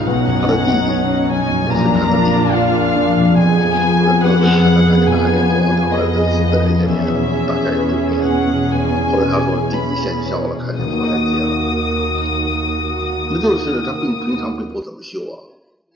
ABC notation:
X:1
M:4/4
L:1/16
Q:1/4=66
K:Ebm
V:1 name="Violin section"
^f6 a2 b4 =f4 | a4 g4 a4 e4 | =e6 g2 ^g4 =b2 z2 | e'16 |]
V:2 name="Viola section"
[^C^D]8 [=DF]8 | [CA]16 | [^C^G]12- [CG]3 z | [B,G]16 |]
V:3 name="Grand piano"
=B,,, ^F,, ^C ^D ^c D C F,, _B,,, =F,, =D F B F D F,, | F,, F, C A c A C F, F,, C F, A c A C F, | =E,, =B,, ^C ^G =B G C B,, E,, C B,, G B G C B,, | [E,,E,B,Geg]16 |]
V:4 name="Harp"
[=B,,Ed] ^F, ^C ^D ^c D F, C _B,, =F, =D2 B2 F, D | F,, F, C A c A F, C F,, F, C A c A F, C | =E,, =B,, ^C ^G =B G B,, C E,, B,, C G B G B,, C | [E,B,EGeg]16 |]
V:5 name="Cello section" clef=bass
=B,,8 _B,,8 | F,,16 | =E,,12- E,,3 z | E,,16 |]